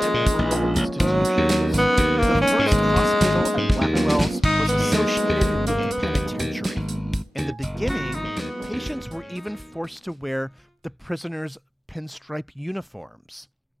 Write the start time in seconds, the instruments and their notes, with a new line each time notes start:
Already playing: reed electric piano F3 G#3 A#3 C#4 F4, tenor saxophone G#3
0.02 closed hi-hat
0.14 slap bass A#2
0.27 muted slap bass stroke, kick, closed hi-hat
0.39 slap bass A#1
0.51 reed electric piano F3 G#3 A#3 C#4 F4 G#5, closed hi-hat
0.76 slap bass A#1, reed electric piano C#5, closed hi-hat
0.89 muted slap bass stroke
0.99 slap bass G#1, tenor saxophone F#3, reed electric piano F#3 A#3 B3 C#4 D#4, kick, closed hi-hat
1.25 closed hi-hat
1.38 slap bass D#2
1.49 snare, closed hi-hat
1.61 reed electric piano F#3 B3 C#4 D#4 A#4
1.73 slap bass G#1, closed hi-hat
1.78 tenor saxophone B3
1.98 slap bass D#2, kick, closed hi-hat
2.18 reed electric piano F#3 B3, tenor saxophone A#3
2.22 reed electric piano A#3 C#4 D#4, kick, closed hi-hat
2.35 slap bass G#1
2.41 tenor saxophone C#4
2.48 closed hi-hat
2.59 slap bass G#2
2.67 tenor saxophone G#3
2.71 slap bass G#1, reed electric piano F#3 A#3 B3 C#4 D#4, kick, closed hi-hat
2.96 slap bass G#1, kick, snare, closed hi-hat
3.21 slap bass G#1, snare, closed hi-hat
3.32 reed electric piano F#3 A#3 B3 C#4 D#4
3.45 closed hi-hat
3.57 slap bass G#2
3.70 muted slap bass stroke, kick, snare
3.81 slap bass D#2
3.93 reed electric piano F#3 A#3 B3 C#4 F4, snare
4.08 snare
4.18 slap bass G#1, snare
4.44 slap bass G#1, tenor saxophone D#4, kick, crash
4.68 tenor saxophone B3, closed hi-hat
4.79 slap bass G#2, reed electric piano F#3 G#3 A#3 B3 D#4
4.92 slap bass D#2, tenor saxophone G#3, snare, closed hi-hat
5.05 reed electric piano F#3 G#3 A#3 B3 D#4
5.17 reed electric piano F#3 G#3 A#3 B3 D#4, muted slap bass stroke, closed hi-hat
5.29 slap bass D#2
5.41 kick, closed hi-hat
5.53 slap bass G#1, reed electric piano F#3 G#3 A#3 B3 C#4
5.67 tenor saxophone A#3, closed hi-hat
5.78 slap bass G#2
5.91 tenor saxophone B3, muted slap bass stroke, closed hi-hat
6.03 slap bass D#2, reed electric piano F#3 G#3 A#3 B3 D#4
6.15 kick, closed hi-hat
6.26 reed electric piano F#3 G#3 A#3 B3 D#4, muted slap bass stroke
6.39 slap bass D#2, closed hi-hat
6.64 muted slap bass stroke, snare, closed hi-hat
6.76 slap bass G#1
6.89 closed hi-hat
7.13 kick, closed hi-hat
7.37 slap bass D#2, reed electric piano G#5, closed hi-hat
7.51 muted slap bass stroke
7.63 slap bass F#1, reed electric piano D#5, closed hi-hat
7.75 reed electric piano F#3 G#3 A#3 B3 F4
7.88 slap bass G#1, tenor saxophone F#4, kick, closed hi-hat
8.12 tenor saxophone D#4, closed hi-hat
8.24 slap bass G#2, reed electric piano F#3 G#3 A#3 B3 D#4
8.37 slap bass D#2, tenor saxophone B3, snare, closed hi-hat
8.48 reed electric piano F#3 G#3 A#3 B3 F4
8.60 reed electric piano F#3 G#3 B3 C#4 A#4, muted slap bass stroke, snare, closed hi-hat
8.73 slap bass D#2
8.86 kick, closed hi-hat
8.98 slap bass G#1, reed electric piano F#3 G#3 A#3 B3 C#4
9.11 tenor saxophone C#4, closed hi-hat
9.22 slap bass G#2
9.35 tenor saxophone D#4, muted slap bass stroke, closed hi-hat
9.47 slap bass D#2, reed electric piano F#3 G#3 A#3 B3 D#4
9.60 kick, closed hi-hat
9.71 reed electric piano F#3 G#3 A#3 B3 D#4, muted slap bass stroke
9.84 slap bass D#2, closed hi-hat
10.08 muted slap bass stroke, snare, closed hi-hat
10.20 slap bass G#1
10.34 tenor saxophone D#4, closed hi-hat
10.58 tenor saxophone F4, kick, snare, closed hi-hat
10.83 slap bass D#2, closed hi-hat
10.96 muted slap bass stroke
11.08 slap bass F#1, closed hi-hat
11.20 reed electric piano F#3 G#3 A#3 B3 D#4